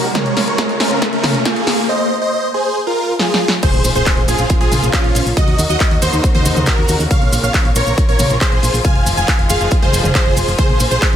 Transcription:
Already playing: C#3 F#3 A#3 D#4 F#4, riser
0.04 D#2
0.15 C#3 F3 A#3 C4 F4 A#4 C#5, kick, snare, closed hi-hat, mid tom
0.26 A#1, closed hi-hat
0.37 A#1, snare, open hi-hat
0.48 A#1 A#4 C#5, closed hi-hat
0.58 kick, snare, closed hi-hat
0.69 A#1, closed hi-hat
0.80 A#1 C#4 A#4, snare, open hi-hat
0.91 A#1, closed hi-hat
1.02 kick, snare, closed hi-hat
1.13 A#1 C#4 A#4, closed hi-hat
1.24 snare, open hi-hat, mid tom
1.35 A#1, closed hi-hat
1.45 F4 G#4, kick, snare, closed hi-hat
1.56 A#1, closed hi-hat
1.67 A#1, snare, open hi-hat
1.78 A#1
1.89 C5 D#5
2.22 C5 D#5
2.54 G#4 C5
2.87 F4 A#4
3.19 F4 G#4, snare
3.34 snare
3.48 snare
3.63 C#3 F3 A#3 F4 G#4 C5, kick, closed hi-hat, mid tom, crash, impact, maracas
3.74 A#1, closed hi-hat
3.84 A#1, open hi-hat, maracas
3.95 A#1 G#4 C5, closed hi-hat, maracas
4.06 kick, clap, closed hi-hat, maracas
4.17 A#1, closed hi-hat
4.28 A#1 F4 G#4, open hi-hat, maracas
4.38 A#1, closed hi-hat, maracas
4.50 kick, closed hi-hat, maracas
4.61 A#1 F4 G#4, closed hi-hat
4.72 A#1, open hi-hat, mid tom, maracas
4.83 A#1, closed hi-hat, maracas
4.93 C#4 F4, kick, clap, closed hi-hat, maracas
5.04 A#1, closed hi-hat
5.15 A#1, open hi-hat, maracas
5.26 A#1, maracas
5.37 C#3 F#3 D#4 F#4 D#5, kick, closed hi-hat, mid tom, maracas
5.48 D#2, closed hi-hat
5.58 D#2, open hi-hat, maracas
5.69 D#2 F#4 D#5, closed hi-hat, maracas
5.80 kick, clap, closed hi-hat, maracas
5.91 D#2, closed hi-hat
6.02 D#2 D#4 C5, open hi-hat, maracas
6.13 D#2, closed hi-hat, maracas
6.24 kick, closed hi-hat, maracas
6.35 D#2 D#4 C5, closed hi-hat, mid tom
6.45 D#2, open hi-hat, maracas
6.56 D#2, closed hi-hat, mid tom, maracas
6.66 F#4 A#4, kick, clap, closed hi-hat, maracas
6.78 D#2, closed hi-hat
6.88 D#2, open hi-hat, maracas
7.00 D#2, maracas
7.11 F3 C4 F4 C#5 F5, kick, closed hi-hat, mid tom, maracas
7.22 A#1, closed hi-hat
7.32 A#1, open hi-hat, maracas
7.43 A#1 C#5 F5, closed hi-hat, maracas
7.54 kick, clap, closed hi-hat, maracas
7.65 A#1, closed hi-hat
7.75 A#1 A#4 C#5, open hi-hat, maracas
7.87 A#1, closed hi-hat, maracas
7.98 kick, closed hi-hat, maracas
8.09 A#1 A#4 C#5, closed hi-hat
8.19 A#1, open hi-hat, mid tom, maracas
8.30 A#1, closed hi-hat, maracas
8.41 G#4 C5, kick, clap, closed hi-hat, maracas
8.52 A#1, closed hi-hat
8.63 A#1, open hi-hat, maracas
8.74 A#1, maracas
8.84 D#3 G#3 C5 F5 G#5, kick, closed hi-hat, mid tom, maracas
8.96 F1, closed hi-hat
9.06 F1, open hi-hat, maracas
9.17 F1 F5 G#5, closed hi-hat, maracas
9.28 kick, clap, closed hi-hat, maracas
9.39 F1, closed hi-hat
9.50 F1 G#4 F5, open hi-hat, maracas
9.61 F1, closed hi-hat, maracas
9.71 kick, closed hi-hat, maracas
9.82 F1 G#4 C5, closed hi-hat, mid tom
9.93 F1, open hi-hat, maracas
10.04 F1, closed hi-hat, mid tom, maracas
10.15 G#4 C5, kick, clap, closed hi-hat, maracas
10.26 F1, closed hi-hat, mid tom
10.37 F1, open hi-hat, maracas
10.48 F1, maracas
10.58 C#3 A#3 G#4 C5, kick, closed hi-hat, mid tom, maracas
10.69 A#1, closed hi-hat
10.80 A#1, open hi-hat, ride, maracas
10.91 A#1 G#4 C5, closed hi-hat, maracas
11.02 kick, clap, closed hi-hat, maracas

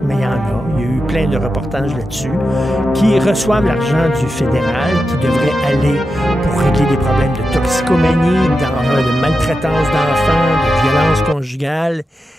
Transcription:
Already playing: D2 D3 G3
0.17 C2 C3
0.37 A#1 A#2
0.59 A1 A2 F3
0.81 G1 G2 D#3
1.25 D3
1.47 D#3
1.68 D2 D3
2.11 C2 C3 A3
2.33 G3
2.55 F#3
2.99 G3
3.20 A3
3.42 A#1 A#2 A#3
3.86 C2 C3
4.08 D2 D3
4.30 D#2 D#3 C4
4.51 A#3 C5
4.73 F2 F3 G#3 D5
4.95 A#3
5.17 D#2 D#3 C4 C5
5.39 A#3
5.61 D2 D3 G#3
5.82 G3 A#4
6.05 C2 C3 F3 G#4
6.50 G#1 G#2 G4
6.72 G#4
6.94 G1 G2 C4 G4
7.38 B1 B2 B3 D5
7.61 C5
7.83 D#2 D#3 B4
8.26 D2 D3 C5
8.49 D5
8.71 C2 C3 A#3 D#5
9.16 A#1 A#2 C4
9.39 D4
9.61 G#1 G#2 C4 G#4 C5
9.84 D5
10.07 G1 G2 D#5
10.51 F1 F2 D5
10.95 G#1 G#2
11.17 C5

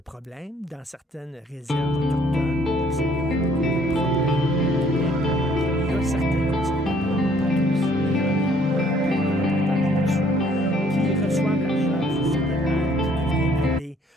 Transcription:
1.69 D2 C3 D3 F3 E4 A4
2.02 C4
2.34 E4
2.66 A4
2.99 E4
3.31 C4
3.63 E4
3.96 A4
4.28 D3 A4
4.60 C4
4.93 E4
5.24 A4
5.57 E4
5.89 C4
6.21 E4
6.53 A4
6.84 G2 D3 F3 C4 G4
7.18 C4
7.50 D4
7.82 G4
8.15 D4
8.47 C4
8.79 D4
9.11 G4
9.44 G2 G4
9.76 C4
10.08 D4
10.40 G4
10.73 D4
11.05 C4
11.37 D4
11.69 G4
12.02 D2 C3 D3 E4 A4
12.34 C4
12.66 E4
12.99 A4
13.31 E4
13.64 C4

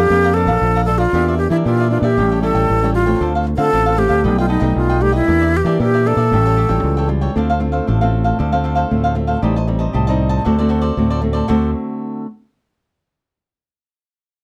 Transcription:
Already playing: D4 G4 A4 C5
0.10 F2 A#3 A4 D5 F5 A#5
0.24 D5 F5 A#5
0.34 D4 A4 C5 D5 F5 A#5
0.46 A#1 D5 F5 A#5
0.61 A#1 F3
0.75 D5 F5 A#5
0.85 D4 A4 C5, muted cavaquinho stroke
0.98 F4 D5 F5 A#5
1.13 E2 E3 A#3 D4 G4 A#4 D5 E5
1.28 A#4 D5 E5
1.38 G4, muted cavaquinho stroke
1.50 E3 A#3 D4 E4 G4 A#4 D5 E5
1.65 A#2 E3 F4 G4 A#4 D5 E5
1.80 A#4 D5 E5
1.90 A#3 D4 F4 G4
2.02 A#2 G4 A#4 D5 E5
2.17 A1 A2 G3 C#4 E4 G4 A4 C#5 G5
2.32 A4 C#5 G5
2.42 G3 C#4 E4 G4 A4 C#5 G5
2.55 A1 A4 C#5 G5
2.69 A1 E3
2.82 G3 C#4 E4 A4 C#5 G5
2.94 F4, muted cavaquinho stroke
3.06 A3 C4 F4 A4 C#5 G5
3.21 D2 D3 D4 A4 C5 F5
3.35 A4 C5 F5
3.46 muted cavaquinho stroke
3.57 D3 A3 C4 F4 A4 C5 F5
3.72 A1 A2 D4 A4 C5 F5
3.86 A4 C5 F5
3.97 A3 C4 F4 G4
4.09 D2 A4 C5 F5
4.24 B1 B2 G3 A3 D#4 A4 B4 D#5 G5
4.38 F4 B4 D#5 G5
4.49 D#4 A4 B4 D#5 G5
4.60 B1 G3 A3 D#4 B4 D#5 G5
4.76 B1 B2 F4
4.89 B4 D#5 G5
5.00 G3 A3 D#4 G4, muted cavaquinho stroke
5.12 E4 B4 D#5 G5
5.27 E2 E3 A#3 D4 G4 A#4 D5 E5
5.41 A#4 D5 E5
5.53 G4, muted cavaquinho stroke
5.64 E3 A#3 D4 G4 A#4 D5 E5
5.79 A#2 E3 G4 A#4 D5 E5
5.94 A#4 D5 E5
6.05 A#3 D4 G4 A4
6.17 A#2 A#4 D5 E5
6.31 A1 A2 G3 C#4 F4 G4 A4 C#5 G5
6.46 A4 C#5 G5
6.57 G4 A4 C#5 G5
6.68 A1 G3 C#4 F4 A4 C#5 G5
6.83 C#2 E3
6.97 A4 C#5 G5
7.08 G3 C#4 F4, muted cavaquinho stroke
7.21 A4 C#5 G5
7.35 D2 D3 A3 C4 D4 F4 A4 C5 F5
7.50 A4 C5 F5
7.60 A3 C4 F4, muted cavaquinho stroke
7.72 A4 C5 F5
7.87 A1 A2 D4 A4 C5 F5
8.01 A3 C4 F4 A4 C5 F5
8.24 A4 C5 F5
8.39 D2 D3 D4 A4 C5 F5
8.52 A3 C4 F4 A4 C5 F5
8.64 D4 A4 C5 F5
8.75 A4 C5 F5
8.90 D2 A2 A3 C4 F4
9.04 A4 C5 F5
9.15 A3 C4 F4, muted cavaquinho stroke
9.27 A4 C5 F5
9.42 A1 A2 G3 C4 D#4 G4 C5 D#5 A5
9.56 C5 D#5 A5
9.68 G3 C4 D#4, muted cavaquinho stroke
9.79 C5 D#5 A5
9.93 C2 A2 G4 C5 D#5 A5
10.07 G3 C4 D#4 C5 D#5 A5
10.29 C5 D#5 A5
10.45 D2 D3 A3 C4 F#4 A4 C5 D5
10.59 A3 C4 F#4 A4 C5 D5
10.69 F#4 A4 C5 D5
10.81 A4 C5 D5
10.97 D2 A2 A3 C4 F#4
11.10 A4 C5 D5
11.21 A3 C4 F#4, muted cavaquinho stroke
11.33 A4 C5 D5
11.48 D2 D3 A3 C4 F#4 A4 C5 D5

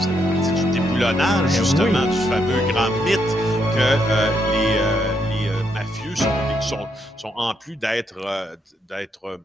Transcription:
Already playing: F#1 F#2 A3 F#5 A5
0.11 G#3 E4 E5 F#5
0.35 A5
0.58 F#5
0.77 F#3 D#4 D#5 A5
0.98 F#3 C#4 C#5 F#5
1.25 A5
1.46 F#5
1.68 A5
1.86 A3 F#4 F#5
2.10 A5
2.32 F#5
2.50 D#4 B4 A5 B5
2.72 A1 A2 C#4 A4 A5 C#6
2.96 A5
3.16 C#6
3.39 A5
3.59 E4 C#5 C#6
3.81 A5
4.03 C#6
4.24 A5
4.45 C#6
4.68 A5
4.90 C#6
5.12 A5
5.35 C#6
5.56 A5
5.78 C#6
5.99 A5
6.20 C#2 C#3 E4 G#4 C#5 E5

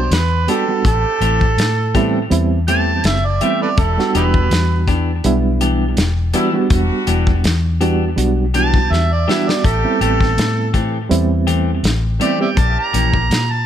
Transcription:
Already playing: G3 B3 D4 F#4 C5
0.11 E2 B4, snare, closed hi-hat
0.48 G3 B3 D4 F#4 G4 A4, closed hi-hat
0.69 G3 B3 D4 F#4
0.84 A1 A3 C4 G4 A4, kick, closed hi-hat
1.21 A1 E3 A3 C4 G4, closed hi-hat
1.41 kick
1.58 A2, snare, closed hi-hat
1.95 E3 G3 A3 B3 C4 E4 G4, kick, closed hi-hat
2.30 E2 G3 B3 C4 E4, closed hi-hat
2.68 E3 G3 A3 B3 C4 E4 G4 A5, closed hi-hat
3.04 F#1 E5, snare, closed hi-hat
3.25 D5
3.40 E3 G3 A3 B3 C4 E4 G4 E5, closed hi-hat
3.62 A4 B4 D5
3.78 E1 G3 D4 E4 A4, kick, closed hi-hat
3.98 G3 B3 D4 F#4, snare
4.15 E1 E3 B3 D4 D#4 G4 B4, closed hi-hat
4.34 kick
4.51 E2, snare, closed hi-hat
4.88 E3 B3 D4 G4, kick, closed hi-hat
5.24 B1 G3 B3 D4 E4, closed hi-hat
5.61 E3 B3 D4 G4, closed hi-hat
5.97 E1, snare, closed hi-hat
6.34 E3 G3 B3 D4 E4 F#4 G4, closed hi-hat
6.53 G3 B3 D4 F#4
6.70 E1 G3 D4 F#4, kick, closed hi-hat
7.07 E1 E3 B3 D4 G4, closed hi-hat
7.27 kick
7.44 E2, snare, closed hi-hat
7.81 E3 G3 B3 D4 F#4 G4, closed hi-hat
8.16 B1 G3 B3 D4 F#4, closed hi-hat
8.54 E3 G3 B3 D4 F#4 G4 A5, closed hi-hat
8.74 kick
8.91 E2 E5, snare
9.12 D5
9.28 E3 G3 B3 D4 E4 F#4 G4 E5, snare
9.49 D5, snare
9.64 A1 A3 G4 A4, kick, closed hi-hat
9.84 G3 B3 C4 E4
10.01 A1 E3 A3 C4 G4 A4, closed hi-hat
10.21 kick, snare
10.38 A2, snare, closed hi-hat
10.74 E3 A3 C4 G4, kick, closed hi-hat
11.09 E2 G3 B3 C4 E4, closed hi-hat
11.47 E3 A3 C4 G4, closed hi-hat
11.83 A1, snare, closed hi-hat
12.19 E3 G3 A3 B3 C4 E4 G4 D5, closed hi-hat
12.39 G3 B3 C4 G4 D5 E5 G5
12.57 A#1 A#3 C#4 G4 A5, kick, closed hi-hat
12.79 A#5
12.93 A#1 E3 A#3 C#4 G4, closed hi-hat
13.14 kick
13.30 A#2, snare, closed hi-hat
13.52 A5

